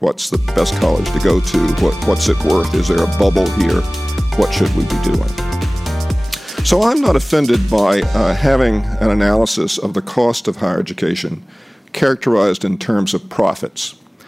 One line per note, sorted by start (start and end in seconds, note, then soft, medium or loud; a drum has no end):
0.34 6.11 D6 medium
0.34 kick loud
0.34 closed hi-hat medium
0.34 ride medium
0.34 shaker medium
0.48 0.69 G1 loud
0.48 0.69 G3 loud
0.48 0.69 G4 medium
0.48 0.69 A#4 medium
0.48 0.69 D5 medium
0.48 0.69 F5 medium
0.48 0.69 G5 loud
0.48 closed hi-hat soft
0.48 shaker soft
0.58 open hi-hat loud
0.72 1.04 G2 medium
0.72 1.04 G3 medium
0.72 1.04 G4 medium
0.72 1.04 A#4 medium
0.72 1.04 D5 medium
0.72 1.04 F5 medium
0.72 1.04 A5 medium
0.72 snare soft
0.72 closed hi-hat soft
0.72 shaker medium
0.82 kick loud
0.82 snare loud
0.82 closed hi-hat medium
0.82 ride medium
0.82 shaker medium
0.96 closed hi-hat soft
0.96 shaker soft
1.06 1.52 F1 loud
1.06 1.52 F3 medium
1.06 1.52 F4 medium
1.06 1.52 A4 medium
1.06 1.52 C5 medium
1.06 1.52 F5 medium
1.06 1.52 A5 medium
1.06 open hi-hat loud
1.20 closed hi-hat soft
1.20 shaker medium
1.30 kick loud
1.30 closed hi-hat medium
1.30 ride medium
1.30 shaker medium
1.44 closed hi-hat soft
1.44 shaker soft
1.54 1.65 F1 loud
1.54 1.65 F3 medium
1.54 1.65 F4 medium
1.54 1.65 A4 medium
1.54 1.65 C5 medium
1.54 1.65 F5 medium
1.54 1.65 A5 loud
1.54 open hi-hat loud
1.68 2.00 F1 medium
1.68 2.00 F3 medium
1.68 2.00 F4 medium
1.68 2.00 A4 medium
1.68 2.00 C5 medium
1.68 2.00 F5 medium
1.68 2.00 A5 medium
1.68 closed hi-hat soft
1.68 shaker medium
1.78 kick loud
1.78 snare loud
1.78 closed hi-hat medium
1.78 ride medium
1.78 shaker medium
1.92 closed hi-hat soft
1.92 shaker soft
2.02 2.37 D#2 loud
2.02 2.37 D#3 medium
2.02 2.37 G4 medium
2.02 2.37 A#4 medium
2.02 2.37 D5 medium
2.02 2.37 D#5 medium
2.02 2.37 G5 medium
2.02 open hi-hat loud
2.16 closed hi-hat soft
2.16 shaker medium
2.26 kick loud
2.26 closed hi-hat medium
2.26 ride medium
2.26 shaker medium
2.40 2.61 D#2 loud
2.40 2.60 D#3 medium
2.40 2.60 G4 medium
2.40 2.60 A#4 medium
2.40 2.60 D5 medium
2.40 2.60 D#5 medium
2.40 2.60 G5 medium
2.40 closed hi-hat soft
2.40 shaker soft
2.50 open hi-hat loud
2.64 2.96 D#2 medium
2.64 2.96 D#3 medium
2.64 2.96 G4 medium
2.64 2.96 A#4 medium
2.64 2.96 D5 medium
2.64 2.96 D#5 medium
2.64 2.96 C6 loud
2.64 closed hi-hat soft
2.64 shaker medium
2.74 kick loud
2.74 snare loud
2.74 closed hi-hat medium
2.74 ride medium
2.74 shaker medium
2.88 closed hi-hat soft
2.88 shaker soft
2.98 3.33 D#2 loud
2.98 3.21 G4 medium
2.98 3.21 A#4 medium
2.98 3.21 D5 medium
2.98 3.21 D#5 medium
2.98 3.21 G5 medium
2.98 open hi-hat loud
3.12 closed hi-hat soft
3.12 shaker medium
3.22 kick loud
3.22 closed hi-hat medium
3.22 ride medium
3.22 shaker medium
3.36 3.57 D2 loud
3.36 3.51 D3 medium
3.36 3.51 F#4 medium
3.36 3.51 A4 medium
3.36 3.51 D5 medium
3.36 3.51 F#5 medium
3.36 3.51 A5 loud
3.36 closed hi-hat soft
3.36 shaker soft
3.46 open hi-hat loud
3.60 4.29 D2 medium
3.60 4.17 D3 medium
3.60 4.17 F#4 medium
3.60 4.17 A4 medium
3.60 4.17 D5 medium
3.60 4.17 F#5 medium
3.60 4.17 A5 medium
3.60 closed hi-hat soft
3.60 shaker medium
3.70 kick loud
3.70 snare loud
3.70 open hi-hat medium
3.70 ride medium
3.70 shaker medium
3.84 closed hi-hat soft
3.84 shaker soft
3.94 open hi-hat loud
4.08 closed hi-hat soft
4.08 shaker medium
4.18 kick loud
4.18 closed hi-hat medium
4.18 ride medium
4.18 shaker medium
4.32 4.53 G1 loud
4.32 4.53 G3 loud
4.32 4.53 G4 medium
4.32 4.53 A#4 medium
4.32 4.53 D5 medium
4.32 4.53 F5 medium
4.32 4.53 G5 loud
4.32 closed hi-hat soft
4.32 shaker soft
4.42 open hi-hat loud
4.56 4.88 G2 loud
4.56 4.88 G3 medium
4.56 4.88 G4 medium
4.56 4.88 A#4 medium
4.56 4.88 D5 medium
4.56 4.88 F5 medium
4.56 4.88 A5 medium
4.56 snare soft
4.56 closed hi-hat soft
4.56 shaker medium
4.66 kick loud
4.66 snare loud
4.66 closed hi-hat medium
4.66 ride medium
4.66 shaker medium
4.80 closed hi-hat soft
4.80 shaker soft
4.90 5.36 F1 medium
4.90 5.36 F3 medium
4.90 5.36 F4 medium
4.90 5.36 A4 medium
4.90 5.36 C5 medium
4.90 5.36 F5 medium
4.90 5.36 A5 medium
4.90 open hi-hat loud
5.04 closed hi-hat soft
5.04 shaker medium
5.14 kick loud
5.14 closed hi-hat medium
5.14 ride medium
5.14 shaker medium
5.28 closed hi-hat soft
5.28 shaker soft
5.38 5.49 F1 loud
5.38 5.49 F3 medium
5.38 5.49 F4 medium
5.38 5.49 A4 medium
5.38 5.49 C5 medium
5.38 5.49 F5 medium
5.38 5.49 A5 loud
5.38 open hi-hat loud
5.52 5.84 F2 medium
5.52 5.84 F3 medium
5.52 5.84 F4 medium
5.52 5.84 A4 medium
5.52 5.84 C5 medium
5.52 5.84 F5 medium
5.52 5.84 A5 medium
5.52 closed hi-hat soft
5.52 shaker medium
5.62 kick loud
5.62 snare loud
5.62 closed hi-hat medium
5.62 ride medium
5.62 shaker medium
5.76 closed hi-hat soft
5.76 shaker soft
5.86 6.18 D#2 loud
5.86 6.21 D#3 medium
5.86 6.21 G4 medium
5.86 6.21 A#4 medium
5.86 6.21 D5 medium
5.86 6.21 D#5 medium
5.86 6.21 G5 medium
5.86 open hi-hat loud
6.00 closed hi-hat soft
6.00 shaker medium
6.10 kick loud
6.10 closed hi-hat medium
6.10 ride medium
6.10 shaker medium
6.24 closed hi-hat soft
6.24 shaker soft
6.34 open hi-hat loud
6.48 closed hi-hat soft
6.48 shaker medium
6.58 kick loud
6.58 snare loud
6.58 closed hi-hat medium
6.58 ride medium
6.58 shaker medium
6.72 closed hi-hat soft
6.72 shaker soft
6.82 open hi-hat loud
6.96 closed hi-hat soft
6.96 shaker medium
7.06 kick loud
7.06 closed hi-hat medium
7.06 ride medium
7.06 shaker medium
7.20 closed hi-hat soft
7.20 shaker soft
7.30 open hi-hat loud
7.44 closed hi-hat soft
7.44 shaker medium
7.54 kick loud
7.54 snare loud
7.54 open hi-hat medium
7.54 ride medium
7.54 shaker medium
7.68 closed hi-hat soft
7.68 shaker soft
7.78 open hi-hat loud
7.92 closed hi-hat soft
7.92 shaker medium
8.02 9.42 G1 loud
8.02 11.13 G4 medium
8.02 11.13 A#4 medium
8.02 11.13 D5 medium
8.02 11.13 F5 medium
8.02 11.13 G5 loud
8.02 kick loud
8.02 crash loud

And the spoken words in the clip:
What's the best college to go to? What, what's it worth? Is there a bubble here? What should we be doing? So I'm not offended by uh, having an analysis of the cost of higher education characterized in terms of profits.